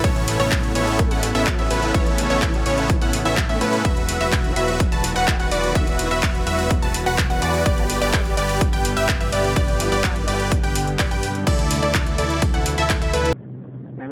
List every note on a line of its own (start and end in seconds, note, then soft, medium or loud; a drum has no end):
0.00 3.81 C#3 medium
0.00 3.81 A3 medium
0.00 0.37 B3 loud
0.00 3.81 B3 medium
0.00 0.37 C#4 medium
0.00 0.37 E4 medium
0.00 3.81 E4 loud
0.00 0.37 A4 medium
0.00 0.37 C#5 loud
0.00 kick loud
0.04 closed hi-hat medium
0.16 closed hi-hat soft
0.28 open hi-hat loud
0.40 0.73 A1 medium
0.40 0.72 B3 medium
0.40 0.72 C#4 medium
0.40 0.72 E4 medium
0.40 0.72 A4 medium
0.40 0.72 C#5 loud
0.40 0.72 C#5 medium
0.40 closed hi-hat soft
0.52 kick loud
0.52 clap loud
0.52 closed hi-hat medium
0.63 closed hi-hat soft
0.75 1.09 A1 loud
0.75 0.99 B3 medium
0.75 0.99 C#4 medium
0.75 0.99 E4 medium
0.75 0.99 A4 medium
0.75 0.99 C#5 loud
0.75 open hi-hat loud
0.87 closed hi-hat soft
0.99 kick loud
0.99 closed hi-hat medium
1.11 1.33 A1 loud
1.11 1.26 B3 medium
1.11 1.26 C#4 medium
1.11 1.26 E4 medium
1.11 1.26 A4 medium
1.11 1.26 F#5 medium
1.11 closed hi-hat soft
1.23 open hi-hat loud
1.35 1.56 A1 loud
1.35 1.50 B3 loud
1.35 1.50 C#4 medium
1.35 1.50 E4 medium
1.35 1.50 A4 medium
1.35 1.50 E5 loud
1.35 closed hi-hat soft
1.47 kick loud
1.47 clap loud
1.47 closed hi-hat medium
1.59 1.68 A1 loud
1.59 1.69 B3 medium
1.59 1.69 C#4 medium
1.59 1.69 E4 medium
1.59 1.69 A4 medium
1.59 1.69 E5 medium
1.59 1.69 E5 loud
1.59 closed hi-hat soft
1.70 1.92 A1 loud
1.70 1.91 B3 loud
1.70 1.91 C#4 medium
1.70 1.91 E4 medium
1.70 1.91 A4 medium
1.70 1.91 B4 loud
1.70 open hi-hat loud
1.83 closed hi-hat soft
1.94 2.27 B3 loud
1.94 2.27 C#4 medium
1.94 2.27 E4 medium
1.94 2.27 A4 medium
1.94 2.27 C#5 loud
1.94 kick loud
1.94 closed hi-hat medium
2.06 closed hi-hat soft
2.18 open hi-hat loud
2.30 2.63 A1 loud
2.30 2.63 B3 medium
2.30 2.63 C#4 medium
2.30 2.63 E4 medium
2.30 2.63 A4 medium
2.30 2.63 C#5 medium
2.30 closed hi-hat soft
2.42 kick loud
2.42 clap loud
2.42 closed hi-hat medium
2.54 closed hi-hat soft
2.66 2.99 A1 loud
2.66 2.90 B3 medium
2.66 2.90 C#4 medium
2.66 2.90 E4 medium
2.66 2.90 A4 medium
2.66 2.90 C#5 loud
2.66 open hi-hat medium
2.78 closed hi-hat soft
2.90 kick loud
2.90 closed hi-hat medium
3.01 3.23 A1 loud
3.01 3.16 B3 medium
3.01 3.16 C#4 medium
3.01 3.16 E4 medium
3.01 3.16 A4 medium
3.01 3.16 F#5 medium
3.01 closed hi-hat soft
3.13 open hi-hat loud
3.25 3.47 A1 loud
3.25 3.40 B3 loud
3.25 3.40 C#4 medium
3.25 3.40 E4 medium
3.25 3.40 A4 medium
3.25 3.40 E5 loud
3.25 closed hi-hat soft
3.37 kick loud
3.37 clap loud
3.37 closed hi-hat medium
3.49 3.59 A2 loud
3.49 3.59 B3 medium
3.49 3.59 C#4 medium
3.49 3.59 E4 medium
3.49 3.59 A4 medium
3.49 3.59 E5 loud
3.49 closed hi-hat soft
3.61 3.83 A2 loud
3.61 3.82 B3 medium
3.61 3.82 C#4 medium
3.61 3.82 E4 medium
3.61 3.82 A4 medium
3.61 3.82 B4 loud
3.61 open hi-hat loud
3.73 closed hi-hat soft
3.85 4.18 E1 loud
3.85 7.62 E3 medium
3.85 7.62 F#3 medium
3.85 11.43 B3 medium
3.85 7.62 F#4 loud
3.85 4.18 B4 medium
3.85 4.18 E5 loud
3.85 kick loud
3.85 closed hi-hat medium
3.97 closed hi-hat soft
4.09 open hi-hat loud
4.21 4.54 E1 medium
4.21 4.53 F#4 medium
4.21 4.53 B4 medium
4.21 4.53 E5 loud
4.21 4.53 E5 medium
4.21 closed hi-hat soft
4.32 kick loud
4.32 clap loud
4.32 closed hi-hat medium
4.44 closed hi-hat soft
4.56 4.90 E1 loud
4.56 4.80 F#4 medium
4.56 4.80 B4 medium
4.56 4.80 E5 loud
4.56 open hi-hat medium
4.68 closed hi-hat soft
4.80 kick loud
4.80 closed hi-hat medium
4.92 5.13 E1 loud
4.92 5.07 F#4 medium
4.92 5.07 B4 medium
4.92 5.07 A5 medium
4.92 closed hi-hat soft
5.04 open hi-hat loud
5.16 5.37 E1 loud
5.16 5.31 F#4 loud
5.16 5.31 B4 medium
5.16 5.31 F#5 loud
5.16 closed hi-hat soft
5.28 kick loud
5.28 clap loud
5.28 closed hi-hat medium
5.40 5.49 E1 loud
5.40 5.50 F#4 medium
5.40 5.50 B4 medium
5.40 5.50 F#5 loud
5.40 closed hi-hat soft
5.51 5.73 E1 loud
5.51 5.72 F#4 medium
5.51 5.72 B4 medium
5.51 5.72 D5 loud
5.51 open hi-hat medium
5.63 closed hi-hat soft
5.75 6.08 F#4 medium
5.75 6.08 E5 loud
5.75 kick loud
5.75 closed hi-hat medium
5.87 closed hi-hat soft
5.99 open hi-hat loud
6.11 6.44 E1 medium
6.11 6.44 F#4 medium
6.11 6.44 B4 medium
6.11 6.44 E5 medium
6.11 closed hi-hat soft
6.23 kick loud
6.23 clap loud
6.23 closed hi-hat medium
6.35 closed hi-hat soft
6.47 6.80 E1 loud
6.47 6.71 F#4 medium
6.47 6.71 B4 medium
6.47 6.71 E5 loud
6.47 open hi-hat medium
6.59 closed hi-hat soft
6.71 kick loud
6.71 closed hi-hat loud
6.82 7.04 E1 loud
6.82 6.97 F#4 medium
6.82 6.97 B4 medium
6.82 6.97 A5 loud
6.82 closed hi-hat soft
6.94 open hi-hat loud
7.06 7.28 E1 loud
7.06 7.21 F#4 loud
7.06 7.21 B4 medium
7.06 7.21 F#5 loud
7.06 closed hi-hat soft
7.18 kick loud
7.18 clap loud
7.18 closed hi-hat medium
7.30 7.40 E1 loud
7.30 7.40 F#4 medium
7.30 7.40 B4 medium
7.30 7.40 F#5 loud
7.30 closed hi-hat soft
7.42 7.63 E2 loud
7.42 7.63 F#4 medium
7.42 7.63 B4 medium
7.42 7.63 D5 loud
7.42 open hi-hat medium
7.54 closed hi-hat soft
7.66 7.99 G1 loud
7.66 13.33 D3 medium
7.66 11.43 G3 medium
7.66 11.43 G4 loud
7.66 7.99 G4 medium
7.66 7.99 B4 medium
7.66 7.99 D5 loud
7.66 kick loud
7.66 closed hi-hat medium
7.78 closed hi-hat soft
7.90 open hi-hat loud
8.01 8.35 G1 medium
8.01 8.34 G4 medium
8.01 8.34 B4 medium
8.01 8.34 D5 medium
8.01 8.34 D5 loud
8.01 closed hi-hat soft
8.13 kick loud
8.13 clap loud
8.13 closed hi-hat medium
8.25 closed hi-hat soft
8.37 8.71 G1 loud
8.37 8.61 G4 medium
8.37 8.61 B4 medium
8.37 8.61 D5 loud
8.37 open hi-hat medium
8.49 closed hi-hat soft
8.61 kick loud
8.61 closed hi-hat loud
8.73 8.94 G1 loud
8.73 8.88 G4 medium
8.73 8.88 B4 medium
8.73 8.88 G5 medium
8.73 closed hi-hat soft
8.85 open hi-hat loud
8.97 9.18 G1 loud
8.97 9.12 G4 loud
8.97 9.12 B4 medium
8.97 9.12 E5 loud
8.97 closed hi-hat soft
9.09 kick loud
9.09 clap loud
9.09 closed hi-hat loud
9.20 9.30 G1 loud
9.20 9.31 G4 medium
9.20 9.31 B4 medium
9.20 9.31 E5 loud
9.20 closed hi-hat soft
9.32 9.54 G1 loud
9.32 9.53 G4 loud
9.32 9.53 B4 medium
9.32 9.53 D5 loud
9.32 open hi-hat medium
9.44 closed hi-hat soft
9.56 9.89 G4 loud
9.56 9.89 B4 medium
9.56 9.89 D5 loud
9.56 kick loud
9.56 closed hi-hat medium
9.68 closed hi-hat soft
9.80 open hi-hat loud
9.92 10.25 G1 medium
9.92 10.25 G4 medium
9.92 10.25 B4 medium
9.92 10.25 D5 medium
9.92 closed hi-hat soft
10.04 kick loud
10.04 clap loud
10.04 closed hi-hat loud
10.16 closed hi-hat soft
10.28 10.61 G1 loud
10.28 10.52 G4 medium
10.28 10.52 B4 medium
10.28 10.52 D5 loud
10.28 open hi-hat medium
10.40 closed hi-hat soft
10.52 kick loud
10.52 closed hi-hat loud
10.63 10.97 G1 loud
10.63 10.78 G4 medium
10.63 10.78 B4 medium
10.63 10.78 G5 medium
10.63 closed hi-hat soft
10.76 open hi-hat loud
10.87 closed hi-hat soft
10.99 11.09 G4 medium
10.99 11.09 B4 medium
10.99 11.09 D5 loud
10.99 11.09 D5 medium
10.99 kick loud
10.99 clap loud
10.99 closed hi-hat loud
11.11 11.44 G2 loud
11.11 11.26 G4 medium
11.11 11.26 B4 medium
11.11 11.26 G5 loud
11.11 11.26 G5 medium
11.11 closed hi-hat soft
11.23 open hi-hat medium
11.35 closed hi-hat soft
11.47 11.80 D2 loud
11.47 13.33 E3 medium
11.47 13.33 A3 medium
11.47 11.80 E4 loud
11.47 13.33 E4 loud
11.47 11.80 A4 medium
11.47 11.80 D5 loud
11.47 kick loud
11.47 closed hi-hat loud
11.47 crash medium
11.47 ride medium
11.59 closed hi-hat soft
11.71 open hi-hat loud
11.82 12.16 D2 medium
11.82 12.15 E4 medium
11.82 12.15 A4 medium
11.82 12.15 D5 medium
11.82 closed hi-hat soft
11.94 kick loud
11.94 clap loud
11.94 closed hi-hat loud
11.94 ride medium
12.06 closed hi-hat soft
12.18 12.52 D2 loud
12.18 12.42 E4 medium
12.18 12.42 A4 medium
12.18 12.42 D5 loud
12.18 open hi-hat medium
12.30 closed hi-hat soft
12.42 kick loud
12.42 closed hi-hat loud
12.42 ride medium
12.54 12.75 D2 medium
12.54 12.69 E4 medium
12.54 12.69 A4 medium
12.54 12.69 F#5 medium
12.54 closed hi-hat soft
12.66 open hi-hat loud
12.78 12.99 D2 loud
12.78 12.93 E4 loud
12.78 12.93 A4 loud
12.78 12.93 E5 loud
12.78 closed hi-hat soft
12.90 kick loud
12.90 clap loud
12.90 closed hi-hat loud
12.90 ride medium
13.01 13.11 D2 loud
13.01 13.12 E4 medium
13.01 13.12 A4 medium
13.01 13.12 E5 loud
13.01 closed hi-hat soft
13.13 13.33 D2 loud
13.13 13.33 E4 medium
13.13 13.33 A4 medium
13.13 13.33 B4 loud
13.13 open hi-hat loud
13.25 closed hi-hat soft